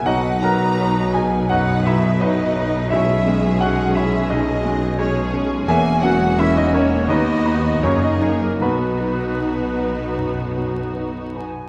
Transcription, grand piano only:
\new Staff \with { instrumentName = "Grand piano" } { \time 4/4 \key b \major \tempo 4 = 85 << { <fis' dis'' fis''>8 <ais' fis'' ais''>4 <gis' gis''>8 <fis' dis'' fis''>8 <e' e''>8 <dis' b' dis''>4 | <e' cis'' e''>4 <fis' fis''>8 <e' e''>8 <dis' dis''>4 <gis' cis''>8 r8 | <gis' e'' gis''>8 <fis' fis''>8 <e' e''>16 <dis' dis''>16 <cis' cis''>8 <dis' b' dis''>4 <cis' cis''>16 <dis' dis''>16 <cis' cis''>16 <ais ais'>16 | <b fis' b'>2. r4 | } \\ { b,,8 fis8 fis'8 dis''8 fis,8 fis8 fis'8 dis''8 | b,,8 gis8 cis'8 cis''8 b,,8 gis8 cis'8 cis''8 | e,8 fis8 cis'8 ais'8 dis,8 <dis' b'>8 fis,8 <dis' ais'>8 | b,,8 fis8 dis'8 b'8 fis,8 fis8 dis'8 b'8 | } >> }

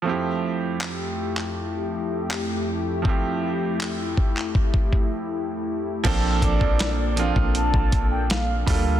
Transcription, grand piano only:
\new Staff \with { instrumentName = "Grand piano" } { \time 4/4 \key f \major \tempo 4 = 80 <f a c' e' g'>1 | <f a c' e' g'>1 | <f bes c' d' a'>8 r16 <f bes c' d' a'>8 r16 <f bes c' d' f'>4. r8 <g a bes d' f' a'>8 | }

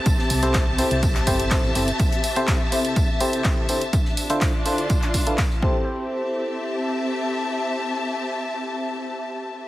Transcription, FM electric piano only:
\new Staff \with { instrumentName = "FM electric piano" } { \time 4/4 \key a \minor \tempo 4 = 124 r8. <c c' e' g' a' c''>8 r16 <c c' e' g' a' c''>8 r8 <c c' e' g' a' c''>8 <c c' e' g' a' c''>8 <c c' e' g' a' c''>16 r16 | r8. <c c' e' g' a' c''>8 r16 <c c' e' g' a' c''>8 r8 <c c' e' g' a' c''>8 r8 <d c' e' g' a' c''>16 r16 | r8. <d d' e' f' a' c''>8 r16 <d d' e' f' a' c''>8 r8. <d d' e' f' a' b'>16 r8 <c' e' g' a' c''>8~ | <c' e' g' a' c''>1~ |
<c' e' g' a' c''>1 | }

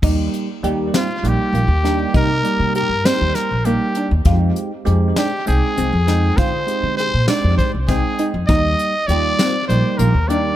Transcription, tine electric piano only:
\new Staff \with { instrumentName = "Tine electric piano" } { \time 7/8 \key ees \major \tempo 4 = 99 <g bes ees' g'>8 r8 <g bes ees' g'>8 r8 <g bes ees' g'>8 r8 <g bes ees' g'>8 | r8 <g bes ees' g'>8 r8 <g bes ees' g'>8 r8 <g bes ees' g'>8 r8 | <aes c' ees' g'>8 r8 <aes c' ees' g'>8 r8 <aes c' ees' g''>8 r8 <aes c' ees' g''>8 | r8 <aes c' ees' g'>8 r8 <aes c' ees' g'>8 r8 <aes c' ees' g''>8 r8 |
<g bes ees' g'>8 r8 <g bes ees' f'>8 r8 <g bes ees' g'>8 r8 <g bes ees' g'>8 | }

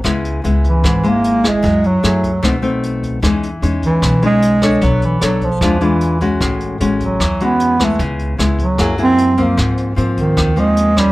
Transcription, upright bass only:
\new Staff \with { instrumentName = "Upright bass" } { \clef bass \time 4/4 \key des \lydian \tempo 4 = 151 des,4 des,4 aes,,2 | ges,4 ges,4 b,,2 | e,4 e,4 b,,2 | b,,4 b,,4 e,2 |
a,,4 a,,4 e,2 | des,4 des,4 ges,2 | aes,4 aes,4 ees,2 | }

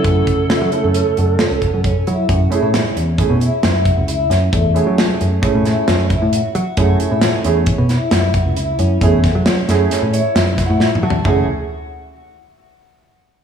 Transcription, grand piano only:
\new Staff \with { instrumentName = "Grand piano" } { \time 5/4 \key fis \minor \tempo 4 = 134 <a cis' e' a'>8 r4 <a cis' e' a'>4. r2 | r8 <a cis' e' gis'>8 r4 <a cis' e' gis'>8 r2 r8 | r8 <a cis' e' gis'>4. <a cis' e' gis'>4. r4. | <a cis' e' gis'>4. <a cis' e' gis'>8 r2. |
<a cis' e' gis'>8 r4 <a cis' e' gis'>8 r8 cis''8 \tuplet 3/2 { e''4 fis''8 } e''8 a''8 | <a cis' e' gis'>8 r1 r8 | }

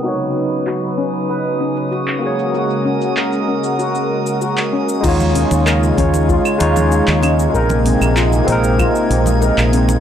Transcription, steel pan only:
\new Staff \with { instrumentName = "Steel pan" } { \time 4/4 \key ees \minor \tempo 4 = 96 ges'8 r8 ges'8 des'8 ces''8 des'8 ges'8 r8 | ges'8 des'8 bes'8 des'8 ges'8 r8 ges'8 des'8 | f'8 des'8 bes'8 des'8 f'8 r8 f'8 des'8 | bes'8 c'8 f'8 r8 f'8 c'8 bes'8 c'8 | }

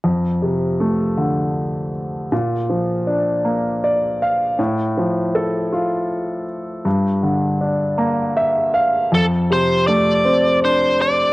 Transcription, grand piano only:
<<
  \new Staff \with { instrumentName = "Grand piano" } { \time 6/8 \key f \major \tempo 4. = 53 r2. | r2 d''8 f''8 | r2. | r2 e''8 f''8 |
r2. | }
  \new Staff \with { instrumentName = "Grand piano" } { \clef bass \time 6/8 \key f \major f,8 c8 a8 d4. | bes,8 f8 d'8 bes4. | a,8 f8 a'8 f'4. | g,8 d8 d'8 bes4. |
f,8 c8 a8 c'8 d'4 | }
>>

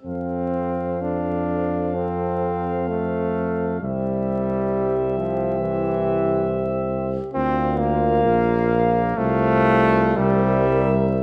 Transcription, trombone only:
\new Staff \with { instrumentName = "Trombone" } { \time 4/4 \key f \major \tempo 4 = 65 c'4 d'4 c'4 a4 | g4. f8 e4. r8 | c'8 bes4. a4 g4 | }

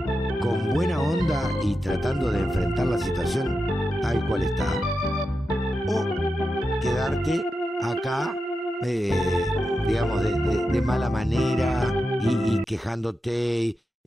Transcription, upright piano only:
\new Staff \with { instrumentName = "Upright piano" } { \time 4/4 \key f \major \tempo 4 = 133 <e g c' e'>8 r8 <e g c' e'>8 r8 <e g c' e'>8 r8 <e g c' d'>8 r8 | <f a c' f'>8 r8 <f a c' g'>8 r8 <f a c' f'>8 r8 <f a c' f'>8 r8 | <g b d' g'>8 r8 <g b d' g'>8 r8 <g b d' g'>8 r8 <g b d' g'>8 r8 | <g c' e' g'>8 r8 <g c' e' g'>8 r8 <g c' e' g'>8 r8 <g c' e' g'>8 r8 |
r1 | <a c' f' a'>8 r8 <a c' f' a'>8 r8 <a c' f' a'>8 r8 <a c' f' a'>8 r8 | <g c' e' g'>8 r8 <g c' e' g'>8 r8 <g c' e' g'>8 r8 <g c' e' g'>8 r8 | }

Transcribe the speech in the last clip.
con buena onda y tratando de enfrentar la situación tal cual está, o quedarte acá, eh, digamos, de, de, mala manera y, y quejándote.